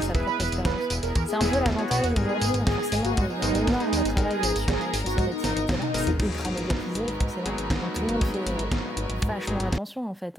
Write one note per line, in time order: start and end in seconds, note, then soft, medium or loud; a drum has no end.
0.00 0.12 F#1 medium
0.00 0.12 F#3 medium
0.00 0.13 F#3 medium
0.00 0.12 C#4 medium
0.00 0.13 C#4 medium
0.00 0.12 D#4 medium
0.00 0.13 D#4 medium
0.00 0.12 G#4 medium
0.00 2.12 G#4 medium
0.00 0.13 A#4 medium
0.00 closed hi-hat medium
0.00 tambourine soft
0.14 0.24 E1 loud
0.14 6.16 B3 medium
0.14 1.38 B3 medium
0.14 2.14 E4 medium
0.14 1.38 E4 medium
0.14 1.38 G#4 medium
0.14 0.53 B4 loud
0.14 1.38 E5 medium
0.14 kick loud
0.14 closed hi-hat medium
0.14 tambourine soft
0.27 tambourine soft
0.40 0.49 E1 medium
0.40 open hi-hat loud
0.40 tambourine medium
0.52 0.62 E1 medium
0.52 closed hi-hat medium
0.52 tambourine soft
0.65 0.75 E1 loud
0.65 0.94 B4 loud
0.65 kick loud
0.65 snare loud
0.65 closed hi-hat medium
0.65 tambourine soft
0.78 tambourine soft
0.90 1.00 E1 loud
0.90 open hi-hat loud
0.90 tambourine medium
1.03 1.12 E1 medium
1.03 1.22 A#4 loud
1.03 closed hi-hat soft
1.03 tambourine soft
1.15 1.25 E2 loud
1.15 kick loud
1.15 closed hi-hat medium
1.15 tambourine soft
1.28 1.66 G#4 loud
1.28 tambourine soft
1.41 1.50 E1 medium
1.41 1.75 B3 medium
1.41 1.75 E4 medium
1.41 1.75 G#4 medium
1.41 1.75 E5 medium
1.41 snare medium
1.41 open hi-hat loud
1.41 tambourine medium
1.53 1.63 E1 medium
1.53 closed hi-hat medium
1.53 tambourine soft
1.66 1.75 E1 loud
1.66 kick loud
1.66 snare loud
1.66 closed hi-hat medium
1.66 tambourine soft
1.78 2.13 B3 medium
1.78 2.13 E4 medium
1.78 2.07 F#4 loud
1.78 2.13 G#4 medium
1.78 2.13 C#5 medium
1.78 closed hi-hat soft
1.78 tambourine soft
1.91 2.01 B1 medium
1.91 open hi-hat medium
1.91 tambourine medium
2.04 2.13 E1 medium
2.04 closed hi-hat medium
2.04 tambourine soft
2.16 2.26 G#1 loud
2.16 3.40 G#3 medium
2.16 3.40 B3 medium
2.16 3.40 D#4 medium
2.16 4.16 G#4 medium
2.16 2.55 G#4 loud
2.16 3.40 A#4 medium
2.16 kick loud
2.16 closed hi-hat medium
2.16 tambourine soft
2.29 tambourine soft
2.42 2.51 G#1 medium
2.42 open hi-hat loud
2.42 tambourine medium
2.54 2.64 G#1 medium
2.54 closed hi-hat medium
2.54 tambourine soft
2.67 2.76 G#1 loud
2.67 2.95 G#4 loud
2.67 kick loud
2.67 snare loud
2.67 closed hi-hat medium
2.67 tambourine soft
2.79 tambourine soft
2.92 3.01 G#1 loud
2.92 open hi-hat loud
2.92 tambourine medium
3.04 3.14 G#1 medium
3.04 3.24 F#4 medium
3.04 closed hi-hat medium
3.04 tambourine soft
3.17 3.27 G#2 loud
3.17 kick loud
3.17 closed hi-hat medium
3.17 tambourine soft
3.30 3.68 D#4 loud
3.30 tambourine soft
3.42 3.52 G#1 medium
3.42 3.77 G#3 medium
3.42 3.77 B3 medium
3.42 3.77 D#4 medium
3.42 3.77 A#4 medium
3.42 open hi-hat loud
3.42 tambourine medium
3.55 3.65 G#1 medium
3.55 closed hi-hat medium
3.55 tambourine soft
3.67 3.77 G#1 loud
3.67 kick loud
3.67 snare loud
3.67 closed hi-hat medium
3.67 tambourine soft
3.80 4.15 G#3 medium
3.80 4.15 B3 medium
3.80 4.15 D#4 medium
3.80 4.09 D#4 loud
3.80 4.15 G#4 medium
3.80 closed hi-hat soft
3.80 tambourine soft
3.93 4.02 D#2 medium
3.93 open hi-hat loud
3.93 tambourine medium
4.05 4.15 G#1 medium
4.05 closed hi-hat medium
4.05 tambourine soft
4.17 4.27 G#1 loud
4.17 5.41 G#3 medium
4.17 5.41 B3 medium
4.17 5.41 D#4 medium
4.17 4.56 G#4 loud
4.17 6.18 A#4 medium
4.17 5.41 A#4 medium
4.17 kick loud
4.17 closed hi-hat medium
4.17 tambourine soft
4.31 closed hi-hat soft
4.31 tambourine soft
4.43 4.53 G#1 medium
4.43 open hi-hat loud
4.43 tambourine medium
4.56 4.65 G#1 medium
4.56 closed hi-hat medium
4.56 tambourine soft
4.68 4.78 G#1 loud
4.68 4.97 G#4 medium
4.68 kick loud
4.68 snare loud
4.68 closed hi-hat medium
4.68 tambourine soft
4.81 closed hi-hat soft
4.81 tambourine soft
4.94 5.03 G#1 loud
4.94 open hi-hat loud
4.94 tambourine medium
5.06 5.16 G#1 medium
5.06 5.25 F#4 loud
5.06 closed hi-hat medium
5.06 tambourine soft
5.18 5.28 G#2 loud
5.18 kick loud
5.18 closed hi-hat medium
5.18 tambourine soft
5.31 5.70 D#4 loud
5.31 tambourine soft
5.44 5.54 G#1 medium
5.44 snare medium
5.44 open hi-hat loud
5.44 tambourine medium
5.57 5.66 G#1 medium
5.57 closed hi-hat medium
5.57 tambourine soft
5.69 5.79 G#1 loud
5.69 kick loud
5.69 snare loud
5.69 closed hi-hat medium
5.69 high tom medium
5.69 tambourine soft
5.82 6.11 D#4 loud
5.82 closed hi-hat soft
5.82 high tom medium
5.82 tambourine soft
5.94 6.04 G#1 medium
5.94 6.17 G#3 medium
5.94 6.17 B3 medium
5.94 6.17 D#4 medium
5.94 6.17 A#4 medium
5.94 open hi-hat medium
5.94 tambourine medium
6.07 6.17 G#1 medium
6.07 closed hi-hat medium
6.07 mid tom medium
6.07 tambourine soft
6.19 6.29 G#1 loud
6.19 7.43 F#3 medium
6.19 9.78 G#3 medium
6.19 7.43 B3 medium
6.19 9.78 D#4 medium
6.19 7.43 D#4 medium
6.19 9.78 F#4 medium
6.19 7.43 G#4 medium
6.19 9.78 A#4 medium
6.19 9.78 B4 medium
6.19 kick loud
6.19 closed hi-hat medium
6.19 crash loud
6.32 closed hi-hat soft
6.45 6.54 G#1 medium
6.45 closed hi-hat medium
6.57 6.67 G#1 medium
6.57 closed hi-hat medium
6.70 6.80 G#1 loud
6.70 kick loud
6.70 snare loud
6.70 closed hi-hat medium
6.95 7.05 G#1 loud
6.95 closed hi-hat medium
7.08 7.17 G#1 medium
7.08 closed hi-hat medium
7.20 7.30 G#2 loud
7.20 kick loud
7.20 closed hi-hat medium
7.46 7.55 G#1 medium
7.46 7.80 F#3 medium
7.46 7.80 B3 medium
7.46 7.80 D#4 medium
7.46 7.80 G#4 medium
7.46 closed hi-hat medium
7.58 7.68 G#1 medium
7.58 closed hi-hat medium
7.70 7.80 G#1 loud
7.70 kick loud
7.70 snare loud
7.70 closed hi-hat medium
7.83 8.18 F#3 medium
7.83 8.18 B3 medium
7.83 8.18 D#4 medium
7.83 8.18 F#4 medium
7.96 8.06 D#2 medium
7.96 closed hi-hat medium
8.09 8.18 G#1 medium
8.09 closed hi-hat medium
8.21 8.31 G#1 medium
8.21 9.45 F#3 medium
8.21 9.45 B3 medium
8.21 9.45 D#4 medium
8.21 9.45 G#4 medium
8.21 kick loud
8.21 closed hi-hat medium
8.34 closed hi-hat soft
8.46 8.56 G#1 medium
8.46 closed hi-hat medium
8.59 8.69 G#1 medium
8.59 closed hi-hat medium
8.72 8.81 G#1 loud
8.72 kick loud
8.72 snare loud
8.72 closed hi-hat medium
8.97 9.06 G#1 loud
8.97 closed hi-hat medium
9.10 9.19 G#1 medium
9.10 closed hi-hat medium
9.22 9.32 G#2 loud
9.22 kick loud
9.22 closed hi-hat medium
9.47 9.57 G#1 medium
9.47 9.78 F#3 medium
9.47 9.78 B3 medium
9.47 9.78 D#4 medium
9.47 9.78 G#4 medium
9.47 closed hi-hat medium
9.60 9.69 G#1 medium
9.60 closed hi-hat medium
9.72 9.78 G#1 loud
9.72 kick loud
9.72 snare loud
9.72 closed hi-hat medium